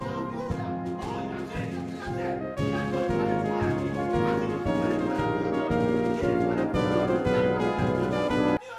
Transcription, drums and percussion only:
0.50 concert bass drum, snare
0.85 snare
1.02 concert bass drum, snare
1.37 snare
1.55 concert bass drum, snare
2.06 concert bass drum, snare
2.58 concert bass drum, snare, crash
3.09 concert bass drum, snare
3.44 snare
3.61 concert bass drum, snare
4.14 concert bass drum, snare
4.32 snare
4.48 snare
4.65 concert bass drum, snare
5.18 concert bass drum, snare
5.53 snare
5.70 concert bass drum, snare
6.22 concert bass drum, snare
6.39 snare
6.57 snare
6.74 concert bass drum, snare, crash
7.26 concert bass drum, snare
7.60 snare
7.77 concert bass drum, snare
8.29 concert bass drum, snare
8.47 snare

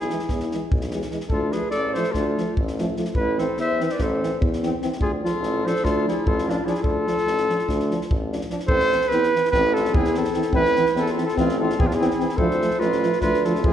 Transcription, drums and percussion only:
0.10 snare
0.19 snare
0.29 kick, snare
0.40 snare
0.52 snare
0.72 kick
0.81 snare
0.91 snare
1.02 snare
1.11 snare
1.20 snare
1.30 kick
1.52 snare
1.71 snare
1.95 snare
2.04 snare
2.14 kick, snare
2.38 snare
2.57 kick
2.68 snare
2.78 snare
2.97 snare
3.05 snare
3.15 kick
3.39 snare
3.57 snare
3.80 snare
3.89 snare
3.98 kick, snare
4.23 snare
4.42 kick
4.53 snare
4.63 snare
4.82 snare
4.93 snare
5.01 kick
5.26 snare
5.43 snare
5.67 snare
5.76 snare
5.85 kick, snare
6.08 snare
6.27 kick
6.38 snare
6.50 snare
6.67 snare
6.75 snare
6.84 kick
7.07 snare
7.18 snare
7.27 snare
7.38 snare
7.50 snare
7.59 snare
7.69 kick, snare
7.80 snare
7.91 snare
8.01 snare
8.11 kick
8.33 snare
8.41 snare
8.50 snare
8.60 snare
8.68 kick
8.80 snare
8.92 snare
9.01 snare
9.11 snare
9.23 snare
9.36 snare
9.45 snare
9.53 kick, snare
9.76 snare
9.85 snare
9.94 kick
10.05 snare
10.15 snare
10.25 snare
10.34 snare
10.42 snare
10.53 kick
10.65 snare
10.76 snare
10.86 snare
10.96 snare
11.06 snare
11.18 snare
11.29 snare
11.38 kick, snare
11.49 snare
11.70 snare
11.80 kick
11.91 snare
12.02 snare
12.11 snare
12.20 snare
12.29 snare
12.38 kick
12.51 snare
12.62 snare
12.71 snare
12.81 snare
12.92 snare
13.03 snare
13.13 snare
13.21 kick, snare
13.34 snare
13.45 snare
13.55 snare
13.64 kick

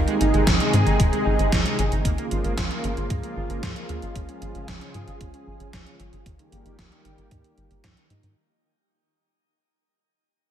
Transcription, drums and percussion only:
0.08 closed hi-hat
0.21 closed hi-hat
0.34 closed hi-hat
0.47 kick, snare, closed hi-hat
0.60 closed hi-hat
0.73 closed hi-hat
0.87 closed hi-hat
1.00 kick, closed hi-hat
1.13 closed hi-hat
1.39 closed hi-hat
1.52 kick, snare, closed hi-hat
1.66 closed hi-hat
1.79 closed hi-hat
1.92 closed hi-hat
2.05 kick, closed hi-hat
2.18 closed hi-hat
2.31 closed hi-hat
2.44 closed hi-hat
2.58 kick, snare, closed hi-hat
2.71 closed hi-hat
2.84 closed hi-hat
2.97 closed hi-hat
3.10 kick, closed hi-hat
3.23 closed hi-hat
3.50 closed hi-hat
3.63 kick, snare, closed hi-hat
3.76 closed hi-hat
3.89 closed hi-hat
4.02 closed hi-hat
4.16 kick, closed hi-hat
4.29 closed hi-hat
4.42 closed hi-hat
4.55 closed hi-hat
4.68 kick, snare, closed hi-hat
4.81 closed hi-hat
4.94 closed hi-hat
5.08 closed hi-hat
5.21 kick, closed hi-hat
5.34 closed hi-hat
5.60 closed hi-hat
5.73 kick, snare, closed hi-hat
5.87 closed hi-hat
6.00 closed hi-hat
6.13 closed hi-hat
6.26 kick, closed hi-hat
6.39 closed hi-hat
6.52 closed hi-hat
6.66 closed hi-hat
6.79 kick, snare, closed hi-hat
6.92 closed hi-hat
7.05 closed hi-hat
7.18 closed hi-hat
7.31 kick, closed hi-hat
7.44 closed hi-hat
7.58 closed hi-hat
7.71 closed hi-hat
7.84 kick, snare, closed hi-hat
7.97 closed hi-hat
8.10 closed hi-hat
8.23 closed hi-hat

